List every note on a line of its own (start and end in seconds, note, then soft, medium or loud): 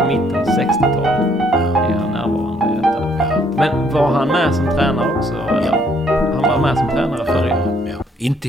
0.00 0.67 G#4 medium
0.00 0.67 A#4 medium
0.00 0.33 F5 medium
0.12 0.44 F#2 medium
0.12 0.43 A#3 medium
0.34 0.39 D#5 medium
0.46 0.72 F#3 soft
0.46 0.71 G#3 soft
0.46 0.72 A#3 soft
0.46 0.72 D#4 medium
0.46 0.69 F#5 medium
0.69 0.83 G#5 medium
0.80 1.13 C#2 medium
0.80 1.12 C#3 medium
0.80 1.51 G#4 medium
0.80 1.07 F5 medium
0.85 1.03 A#4 medium
1.04 1.50 A#4 medium
1.04 1.51 D#5 medium
1.04 1.38 F#5 medium
1.18 1.43 F#3 soft
1.18 1.43 G#3 soft
1.18 1.44 A#3 soft
1.18 1.43 D#4 medium
1.40 1.52 F#5 medium
1.53 1.85 F2 medium
1.53 2.21 G#4 medium
1.53 1.75 C5 medium
1.53 1.78 F5 medium
1.75 2.22 C5 medium
1.75 2.22 D#5 medium
1.75 2.57 G#5 medium
1.88 2.14 F3 soft
1.88 2.14 G#3 soft
1.88 2.14 D#4 soft
2.25 2.57 E2 medium
2.25 2.57 G#3 medium
2.61 2.87 G#3 soft
2.61 2.88 A#3 soft
2.61 2.88 D4 soft
2.61 2.88 E4 soft
2.61 2.87 G#5 medium
2.83 3.55 A#4 medium
2.83 3.54 D5 soft
2.83 3.19 G5 medium
2.98 3.30 D#2 medium
3.20 3.35 F5 medium
3.30 3.36 D#5 medium
3.35 3.61 G3 soft
3.35 3.61 D4 soft
3.35 3.61 D#4 soft
3.35 3.61 F4 soft
3.58 3.96 A#4 medium
3.58 4.27 D#5 medium
3.58 3.96 G5 medium
3.72 4.03 C2 medium
3.96 4.41 G4 soft
3.96 4.41 A#4 soft
3.96 4.29 D5 medium
4.07 4.32 A#3 soft
4.07 4.32 C4 soft
4.07 4.33 D4 soft
4.07 4.30 D#4 soft
4.29 4.78 D#4 soft
4.29 4.66 G#4 medium
4.29 4.67 C5 medium
4.45 4.75 F2 medium
4.66 5.02 G#4 medium
4.66 4.99 D5 medium
4.79 5.04 F3 soft
4.79 5.04 G#3 soft
4.79 5.04 D#4 soft
5.01 5.70 F4 soft
5.01 5.70 G#4 soft
5.01 5.46 C5 medium
5.15 5.46 A#1 medium
5.48 5.74 G#3 soft
5.48 5.74 A#3 soft
5.48 5.75 C4 soft
5.48 5.75 D4 soft
5.48 5.64 D#5 medium
5.63 5.73 E5 medium
5.73 6.08 A#4 medium
5.73 6.41 D5 medium
5.73 6.09 F5 medium
5.86 6.16 D#2 medium
6.07 6.53 G4 medium
6.07 6.43 A#4 medium
6.07 6.44 D#5 medium
6.20 6.45 G3 soft
6.20 6.45 D4 soft
6.20 6.45 D#4 medium
6.44 7.11 A#4 medium
6.44 6.80 F5 medium
6.56 6.86 C2 medium
6.76 6.89 G5 medium
6.88 7.16 A#3 soft
6.88 7.16 C4 soft
6.88 7.12 E5 medium
6.92 7.16 E4 soft
7.13 7.27 D5 medium
7.27 7.58 F2 medium
7.27 7.59 F3 medium
7.27 7.51 G#4 medium
7.27 7.51 C5 medium
7.27 7.51 D#5 medium
7.51 8.02 G#4 soft
7.51 8.02 C5 soft
7.51 8.02 F5 medium
7.65 7.89 G#3 soft
7.65 7.89 D#4 soft
7.65 7.89 F4 soft